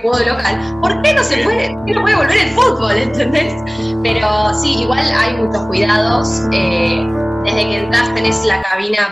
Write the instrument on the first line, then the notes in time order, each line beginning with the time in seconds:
grand piano
0.12 D2
0.48 A2
0.83 A3
1.17 D4
1.51 A3
1.83 A2
2.14 D2
2.45 A3
2.79 A2
3.10 D4
3.44 A3
3.78 A2
4.09 D2
4.42 A2
4.75 A3
5.08 D4
5.40 A3
5.75 A2
6.09 D2
6.44 A3
6.79 A2
7.14 D4
7.52 A3
7.89 A2
8.24 D2 A4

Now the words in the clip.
jugó de local, ¿por qué no se Bien. puede, por qué no puede volver el fútbol, entendés? Pero sí, igual hay muchos cuidados. eh, desde que entras tenés la cabina